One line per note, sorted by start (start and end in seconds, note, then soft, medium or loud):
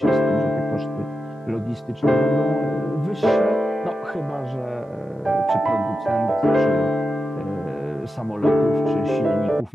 0.02 1.04 D3 medium
0.02 1.04 A3 medium
0.02 1.05 E4 medium
0.02 1.06 G4 medium
0.07 1.06 C5 medium
2.02 2.78 D3 medium
2.02 2.79 A3 medium
2.02 2.79 E4 medium
2.02 2.80 G4 medium
2.08 2.81 C5 medium
3.23 4.24 A3 medium
3.23 4.25 E4 medium
3.23 4.25 G4 medium
3.23 4.26 B4 medium
3.27 4.26 C5 medium
3.27 4.27 D5 medium
5.25 5.48 D5 medium
5.25 5.47 G5 medium
5.49 5.64 E5 medium
5.49 5.65 A5 medium
5.65 6.04 E5 medium
5.65 6.03 B5 medium
6.05 6.27 D5 medium
6.05 6.27 G5 medium
6.28 6.46 B4 soft
6.28 6.66 E5 medium
6.43 7.44 D3 medium
6.43 7.45 A3 medium
6.43 7.45 E4 medium
6.43 7.46 G4 medium
6.48 6.54 B4 medium
6.54 7.50 C5 medium
8.43 9.18 D3 medium
8.43 9.19 A3 medium
8.43 8.84 E4 medium
8.43 8.86 G4 medium
8.47 8.84 A4 medium
8.85 9.07 E4 medium
8.85 9.07 A4 medium
9.08 9.25 G4 medium
9.08 9.24 C5 medium
9.25 9.47 B4 medium
9.25 9.47 E5 medium
9.48 9.60 A4 soft
9.48 9.60 D5 medium